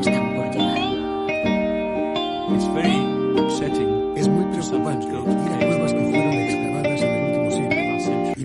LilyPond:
<<
  \new Staff \with { instrumentName = "Clean electric guitar" } { \time 4/4 \key c \minor \tempo 4 = 86 ees'8. f'16 g'8. ees'16 ees'4 f'4 | g'8. bes'16 g'2 r4 | d'8. ees'16 f'8. d'16 d'4 f'4 | }
  \new Staff \with { instrumentName = "Steel-string acoustic guitar" } { \time 4/4 \key c \minor <c g bes ees' g'>8. <c g bes ees' g'>8 <bes ees' g'>8. <g bes ees' g'>8. <bes ees' g'>8. <g bes ees' g'>8 | <c g bes ees' g'>8. <c g bes ees' g'>8 <bes ees' g'>8. <g bes ees' g'>8. <bes ees' g'>8. <g bes ees' g'>8 | <bes, d f bes d' g'>8. <bes, d f bes d' g'>8 <f bes d' g'>8. <f bes d' g'>8. <f bes d' g'>8. <f bes d' g'>8 | }
>>